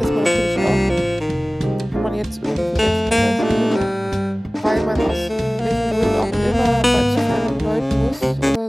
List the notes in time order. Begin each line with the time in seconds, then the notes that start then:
0.03 A#2 D3 F3 A#3 C4 D4 A4, kick, ride
0.23 F3, snare
0.35 A#1, kick, hi-hat pedal, ride
0.55 F3 G3 A#3 C4 D4 F4
0.66 C2, kick, ride
0.90 F3
0.97 A1, kick, hi-hat pedal, ride
1.18 D#3, ride
1.29 F1, kick, ride
1.60 C2 F3 G#3 C4 D#4 G4, kick, hi-hat pedal, ride
1.80 ride
1.92 A#1 G#3 A#3 C4 D4 F4, kick
2.23 D2, kick, hi-hat pedal, ride
2.44 D3, muted upright bass stroke, snare, ride
2.55 D#2 F3, kick, ride
2.75 A3, kick, crash
2.86 F2, hi-hat pedal
3.07 kick, ride
3.11 A#3
3.17 G2, kick, ride
3.38 A#2 G3 D4 D#4 F4, muted upright bass stroke, snare
3.43 A3
3.50 A#2, kick, hi-hat pedal, ride
3.70 A3 B3 C4 D#4 G4, snare
3.76 G3
3.80 A2, kick, ride
4.12 G2, kick, hi-hat pedal, ride
4.45 G#2
4.54 snare
4.64 G#3 A#3 C4 D#4 F#4, muted upright bass stroke, snare
4.76 D#2, snare, hi-hat pedal
4.95 D#3 G3 A#3 D4 F4 A#4, kick, crash
5.07 D2 F3, kick
5.29 A3
5.39 C2, kick, hi-hat pedal, ride
5.59 A#3, ride
5.71 A#1, kick, ride
5.92 A3
6.02 G1 G3 A#3 D4 F4 A4, kick, hi-hat pedal, ride
6.22 G3, ride
6.32 F1 G#3, kick, snare, ride
6.53 A#3, kick
6.65 C2, kick, hi-hat pedal, ride
6.84 B3
6.97 G#1, kick, ride
7.16 A#3, snare, ride
7.28 B1 A#3 B3 D4 E4 G#4, hi-hat pedal
7.47 C#3, ride
7.59 D#2 D#3, kick, ride
7.79 C#3, muted upright bass stroke
7.91 C2, kick, hi-hat pedal, ride
8.12 muted upright bass stroke, snare
8.21 C#2 C3, kick, ride
8.42 C#3